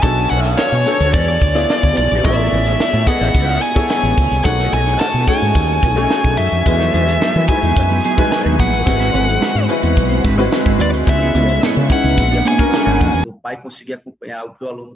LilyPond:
<<
  \new Staff \with { instrumentName = "Lead electric guitar" } { \time 4/4 \key e \major \tempo 4 = 109 a''8 fis''8 cis''4 d''4. d''8 | e''4. fis''4 gis''8 gis''4 | fis''8 gis''8 a''8 gis''2 e''8~ | e''4. gis''4. gis''8 fis''8~ |
fis''4. r2 d''8 | e''4 r8 fis''4 gis''4. | }
  \new Staff \with { instrumentName = "Grand piano" } { \time 4/4 \key e \major <b d' fis' a' cis''>4~ <b d' fis' a' cis''>16 r16 <b d' fis' a' cis''>8 r8. <b e' f' gis' d''>4 r16 | <b e' gis' a' cis''>4~ <b e' gis' a' cis''>16 r16 <b e' gis' a' dis''>4 r16 <b e' gis' a' cis''>4 r16 | <a dis' fis' gis' cis''>4~ <a dis' fis' gis' cis''>16 r16 <a cis' dis' fis' gis' cis''>4 r16 <a cis' dis' fis' gis' cis''>4 r16 | <gis b e' fis' b'>4~ <gis b e' fis' b'>16 r16 <gis dis' e' fis' b'>4 r16 <gis dis' e' fis' b'>4 r16 |
<gis bis e' fis' b'>4~ <gis bis e' fis' b'>16 r16 <gis bis e' fis' b'>4 r16 <gis bis e' fis' b'>4 r16 | <gis b cis' e' b'>4~ <gis b cis' e' b'>16 r16 <gis cis' dis' e' b'>8 r8. <gis cis' d' fis' ais'>4 r16 | }
  \new Staff \with { instrumentName = "Clean electric guitar" } { \time 4/4 \key e \major r1 | r1 | r1 | r16 <fis b dis' gis'>16 <fis b dis' gis'>16 r16 <fis b dis' gis'>16 r8 <fis b dis' gis'>16 r16 <fis b dis' b'>16 <fis b dis' gis'>16 r8 <fis b dis' gis'>16 <fis b dis' b'>16 r16 |
r16 <gis bis fis' b'>16 <gis bis fis' b'>16 r16 <gis bis fis' b'>16 r8 <gis bis fis' b'>16 r16 <gis bis fis' bis'>16 <gis bis fis' b'>16 r8 <gis bis fis' b'>16 <gis bis fis' bis'>16 r16 | r16 <b e' gis' cis''>16 <b e' gis' cis''>16 r16 <b e' gis' cis''>16 r8 <b e' gis' cis''>16 r16 <ais d' gis' d''>16 <ais d' gis' cis''>16 r8 <ais d' gis' cis''>16 <ais d' gis' d''>16 r16 | }
  \new Staff \with { instrumentName = "Fretless electric bass" } { \clef bass \time 4/4 \key e \major b,,8 b,,8 r16 b,16 r16 d,16 e,8 d,8 r16 d,16 b,,16 ais,,16 | a,,8 a,,8 r16 a,16 r16 a,,16 cis,8 r8. a,,16 cis,16 bis,,16 | b,,8 b,,8 r16 b,16 r16 gis,16 dis,8 b,,8 r16 b,,16 fis,16 eis,16 | e,8 e,8 r16 e16 r16 e,16 fis,8 r8. dis,16 ais,,16 a,,16 |
gis,,8 gis,,8 r16 gis,16 r16 e,16 b,,8 gis,,8 r16 gis,,16 dis,16 d,16 | cis,8 cis,8 r16 cis16 r16 cis,16 ais,,8 r8. gis,,16 eis,16 e,16 | }
  \new DrumStaff \with { instrumentName = "Drums" } \drummode { \time 4/4 <hh bd>8 hh16 <hh sn>16 sn16 hh16 <hh sn>16 hh16 <hh bd>8 <hh bd>16 <hh sn>16 sn16 bd16 hh16 hh16 | <hh bd>8 hh16 <hh sn>16 sn16 hh16 <hh bd>16 hh16 <hh bd>8 hh16 <hh bd sn>16 sn8 <hh bd>16 hh16 | <hh bd>16 <hh sn>16 hh16 <hh sn>16 sn8 <hho bd sn>16 hh16 <hh bd>8 <hh bd>16 hh16 sn16 <hh bd>16 hho16 hh16 | <hh bd>16 <hh sn>16 hh16 <hh sn>16 sn8 <hh bd>16 hh16 <hh bd>16 hh16 hh16 <hh bd sn>16 sn8 <hh bd>16 hh16 |
<hh bd>16 <hh sn>16 hh16 hh16 sn16 hh16 hh16 hh16 <hh bd>16 hh16 <hh bd>16 hh16 sn16 bd16 hh16 hh16 | <hh bd>16 hh16 hh16 hh16 sn16 hh16 <hh bd sn>16 hh16 <hh bd>8 hh16 <hh bd>16 sn8 <hh bd>16 hh16 | }
>>